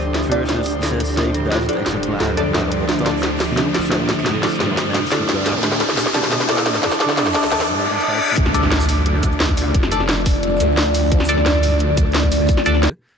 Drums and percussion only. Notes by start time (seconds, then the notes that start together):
0.14 snare, closed hi-hat
0.32 closed hi-hat
0.49 snare, closed hi-hat
0.66 closed hi-hat
0.83 snare, closed hi-hat
1.00 closed hi-hat
1.17 snare, closed hi-hat
1.34 closed hi-hat
1.52 snare, closed hi-hat
1.69 closed hi-hat
1.86 snare, closed hi-hat
2.03 closed hi-hat
2.20 snare, closed hi-hat
2.37 closed hi-hat
2.54 snare, closed hi-hat
2.72 closed hi-hat
2.89 snare, closed hi-hat
3.06 snare, closed hi-hat
3.23 snare, closed hi-hat
3.40 snare, closed hi-hat
3.57 snare, closed hi-hat
3.74 snare, closed hi-hat
3.92 snare, closed hi-hat
4.09 snare, closed hi-hat
4.26 snare, closed hi-hat
4.43 snare, closed hi-hat
4.60 snare, closed hi-hat
4.77 snare, closed hi-hat
4.94 snare, closed hi-hat
5.12 snare, closed hi-hat
5.29 snare, closed hi-hat
5.46 snare, closed hi-hat
5.63 snare, closed hi-hat
5.72 snare
5.80 snare, closed hi-hat
5.89 snare
5.97 snare, closed hi-hat
6.06 snare
6.14 snare, closed hi-hat
6.23 snare
6.32 snare, closed hi-hat
6.40 snare
6.49 snare, closed hi-hat
6.57 snare
6.66 snare, closed hi-hat
6.74 snare
6.83 snare, closed hi-hat
6.92 snare
7.00 snare, closed hi-hat
7.09 snare
7.17 snare, closed hi-hat
7.26 snare
7.34 snare, closed hi-hat
7.43 snare
7.52 snare, closed hi-hat
7.60 snare
8.37 kick, closed hi-hat
8.46 snare
8.54 closed hi-hat, shaker
8.63 snare
8.72 snare, closed hi-hat
8.89 open hi-hat, shaker
9.06 closed hi-hat
9.23 kick, closed hi-hat, shaker
9.40 snare, closed hi-hat
9.49 kick
9.57 open hi-hat, shaker
9.74 kick, closed hi-hat
9.83 snare
9.92 closed hi-hat, shaker
10.00 snare
10.09 snare, closed hi-hat
10.26 kick, open hi-hat, shaker
10.43 closed hi-hat
10.60 closed hi-hat, shaker
10.77 snare, closed hi-hat
10.95 open hi-hat, shaker
11.12 kick, closed hi-hat
11.20 snare
11.29 closed hi-hat, shaker
11.37 snare
11.46 snare, closed hi-hat
11.63 open hi-hat, shaker
11.80 closed hi-hat
11.97 kick, closed hi-hat, shaker
12.14 snare, closed hi-hat
12.23 kick
12.32 open hi-hat, shaker
12.49 kick, closed hi-hat
12.57 snare
12.66 closed hi-hat, shaker
12.74 snare
12.83 snare, closed hi-hat